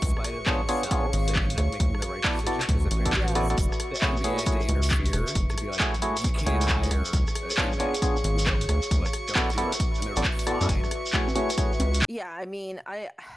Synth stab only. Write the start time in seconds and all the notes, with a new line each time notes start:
0.46 B3 D4 F4 G#4 C#5
0.69 B3 D4 F4 G#4 C#5
0.91 B3 D4 F4 G#4 C#5
2.24 B3 E4 F#4 A4 D5
2.47 B3 E4 F#4 A4 D5
3.06 B3 E4 F#4 A4 D5
3.35 B3 E4 F#4 A4 D5
3.50 B3 E4 F#4 A4 D5
4.02 A3 E4 F#4 G#4 C#5
4.24 A3 E4 F#4 G#4 C#5
4.46 A3 E4 F#4 G#4 C#5
5.80 A3 E4 F#4 G#4 C#5
6.02 A3 E4 F#4 G#4 C#5
6.46 A3 E4 F#4 G#4 C#5
7.58 B3 D4 F4 G#4 C#5
7.80 B3 D4 F4 G#4 C#5
8.02 B3 D4 F4 G#4 C#5
9.35 B3 E4 F#4 A4 D5
9.58 B3 E4 F#4 A4 D5
10.17 B3 E4 F#4 A4 D5
10.47 B3 E4 F#4 A4 D5
10.61 B3 E4 F#4 A4 D5
11.13 A3 E4 F#4 G#4 C#5
11.36 A3 E4 F#4 G#4 C#5
11.58 A3 E4 F#4 G#4 C#5